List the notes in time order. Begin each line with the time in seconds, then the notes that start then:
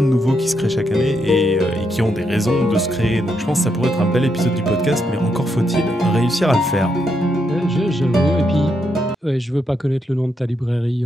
Already playing: C3 G3 G4 C#5
0.28 E3 G4 C5
0.61 G3
0.94 E3 G4 C5
1.28 G3 G4 A#4
1.60 F2 G#4 C5
1.76 G#3
1.91 F3
2.05 F4
2.20 G#3
2.34 F3
2.47 F4 A#4 C#5
2.61 G#3
2.75 F3 C5 D#5
2.88 F4
3.01 G#3
3.15 F3
3.28 G#2 C5 F5
3.41 C4
3.55 F3
3.69 F4
3.83 C4 G#4 C5
3.98 F3
4.12 F4
4.26 C4
4.38 F3 C5 F5
4.53 F4
4.66 C4 C5 D#5
4.80 F3
4.92 A#2 C#5 F5
5.07 C#4
5.19 F3
5.33 F4
5.47 C#4
5.60 F3
5.74 F4 D#5 G5
5.87 C#4
6.00 F3 F5 G#5
6.14 F4
6.28 C#4
6.41 F3
6.53 C#3 F5 A#5
6.67 C#4
6.81 F3
6.95 F4
7.07 C#4 C#5 F5
7.21 F3
7.34 F4
7.48 C#4
7.62 F3
7.75 F4
7.88 C#4
8.01 F3
8.14 F2 G#4 D5
8.27 C4
8.40 G#3
8.54 C3
8.68 C4
8.82 G#3
8.95 C3 C5 D#5
9.09 C4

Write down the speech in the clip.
de nouveaux qui se créent chaque année et, et qui ont des raisons de se créer. Donc, je pense que ça pourrait être un bel épisode du podcast, mais encore faut-il réussir à le faire. Je- J'avoue. Et puis, ouais, je veux pas connaître le nom de ta librairie.